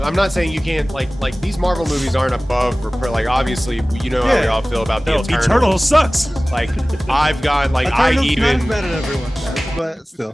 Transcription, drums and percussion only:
0.04 closed hi-hat, cabasa
0.14 kick, closed hi-hat, cabasa
0.25 closed hi-hat, cabasa
0.36 closed hi-hat
0.47 cabasa
0.57 kick, closed hi-hat, cabasa
0.68 closed hi-hat, cabasa
0.79 closed hi-hat
0.89 closed hi-hat, cabasa
1.00 kick, closed hi-hat, cabasa
1.11 closed hi-hat, cabasa
1.22 kick, closed hi-hat
1.32 closed hi-hat, cabasa
1.43 kick, closed hi-hat, cabasa
1.54 closed hi-hat, cabasa
1.64 closed hi-hat
1.75 closed hi-hat, cabasa
1.86 kick, closed hi-hat, cabasa
1.97 closed hi-hat, cabasa
2.07 closed hi-hat
2.19 cabasa
2.29 kick, closed hi-hat, cabasa
2.40 closed hi-hat, cabasa
2.50 closed hi-hat
2.60 closed hi-hat, cabasa
2.72 kick, closed hi-hat, cabasa
2.82 closed hi-hat, cabasa
2.93 closed hi-hat
3.03 closed hi-hat, cabasa
3.14 kick, closed hi-hat, cabasa
3.25 closed hi-hat, cabasa
3.36 closed hi-hat
3.47 closed hi-hat, cabasa
3.57 kick, closed hi-hat, cabasa
3.68 closed hi-hat, cabasa
3.79 closed hi-hat
3.90 cabasa
4.00 kick, closed hi-hat, cabasa
4.10 closed hi-hat, cabasa
4.22 closed hi-hat
4.32 closed hi-hat, cabasa
4.43 kick, closed hi-hat, cabasa
4.54 closed hi-hat, cabasa
4.64 closed hi-hat
4.75 closed hi-hat, cabasa
4.86 kick, closed hi-hat, cabasa
4.97 closed hi-hat, cabasa
5.07 closed hi-hat
5.18 closed hi-hat, cabasa
5.29 kick, closed hi-hat, cabasa
5.40 closed hi-hat, cabasa
5.50 closed hi-hat
5.60 cabasa
5.72 kick, closed hi-hat, cabasa
5.82 closed hi-hat, cabasa
5.93 closed hi-hat
6.04 closed hi-hat, cabasa
6.14 kick, closed hi-hat, cabasa
6.24 closed hi-hat, cabasa
6.36 closed hi-hat
6.47 closed hi-hat, cabasa
6.57 kick, closed hi-hat, cabasa
6.68 closed hi-hat, cabasa
6.79 closed hi-hat
6.89 closed hi-hat, cabasa
6.99 kick, closed hi-hat, cabasa
7.11 closed hi-hat, cabasa
7.22 closed hi-hat
7.33 cabasa
7.43 kick, closed hi-hat, cabasa
7.54 closed hi-hat, cabasa
7.64 closed hi-hat
7.75 closed hi-hat, cabasa
7.86 kick, closed hi-hat, cabasa
7.96 closed hi-hat, cabasa
8.07 closed hi-hat
8.18 closed hi-hat, cabasa
8.29 kick, closed hi-hat, cabasa
8.39 closed hi-hat, cabasa
8.50 closed hi-hat
8.60 closed hi-hat, cabasa
8.72 kick, snare, closed hi-hat, cabasa
8.82 snare, closed hi-hat, cabasa
8.93 closed hi-hat
9.04 snare, closed hi-hat, cabasa
9.14 kick, closed hi-hat, cabasa
9.25 closed hi-hat, cabasa
9.36 open hi-hat
9.46 closed hi-hat, cabasa
9.57 kick, clap, closed hi-hat, cabasa
9.67 closed hi-hat, cabasa

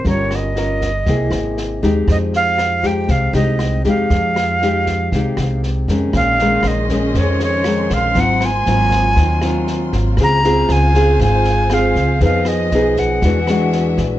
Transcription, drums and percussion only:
0.05 kick, snare
0.31 cross-stick, snare
0.56 snare
0.81 kick, snare
1.06 kick, snare
1.31 cross-stick, snare
1.57 snare
1.82 kick, snare
2.08 kick, cross-stick, snare
2.33 snare
2.58 cross-stick, snare
2.83 kick, snare
3.08 kick, snare
3.34 snare
3.59 cross-stick, snare
3.84 kick, snare
4.10 kick, snare
4.36 cross-stick, snare
4.62 snare
4.86 kick, snare
5.12 kick, snare
5.37 cross-stick, snare
5.63 snare
5.88 kick, snare
6.13 kick, cross-stick, snare
6.39 snare
6.63 cross-stick, snare
6.89 kick, snare
7.14 kick, snare
7.40 snare
7.64 cross-stick, snare
7.90 kick, snare
8.15 kick, snare
8.41 cross-stick, snare
8.66 snare
8.91 kick, snare
9.16 kick, snare
9.41 cross-stick, snare
9.67 snare
9.93 kick, snare
10.17 kick, cross-stick, snare
10.44 snare
10.69 cross-stick, snare
10.94 kick, snare
11.20 kick, snare
11.45 snare
11.70 cross-stick, snare
11.96 kick, snare
12.20 kick, snare
12.45 cross-stick, snare
12.71 snare
12.97 kick, snare
13.22 kick, snare
13.47 cross-stick, snare
13.72 snare
13.98 kick, snare

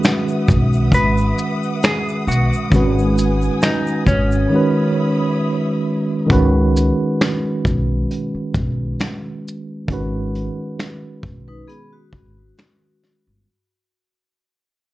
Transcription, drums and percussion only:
0.04 finger snap, snare, shaker
0.08 closed hi-hat
0.28 shaker
0.48 kick, shaker
0.50 shaker
0.73 shaker
0.92 kick, closed hi-hat, shaker
1.18 shaker
1.38 shaker
1.63 shaker
1.83 finger snap, snare, closed hi-hat, shaker
2.09 shaker
2.28 shaker
2.32 shaker
2.53 shaker
2.72 kick, closed hi-hat, shaker
2.99 shaker
3.18 closed hi-hat, shaker
3.42 shaker
3.62 finger snap, snare, closed hi-hat, shaker
3.87 shaker
4.07 kick, shaker
4.32 shaker
6.30 kick, closed hi-hat
6.77 closed hi-hat, shaker
7.21 finger snap, snare, closed hi-hat
7.65 kick, shaker
8.11 closed hi-hat
8.54 kick, shaker
8.99 finger snap, snare, closed hi-hat
9.48 shaker
9.88 kick, closed hi-hat
10.35 closed hi-hat
10.79 finger snap, snare, closed hi-hat
11.23 kick
11.69 closed hi-hat
12.13 kick
12.58 finger snap, snare, closed hi-hat
13.03 snare

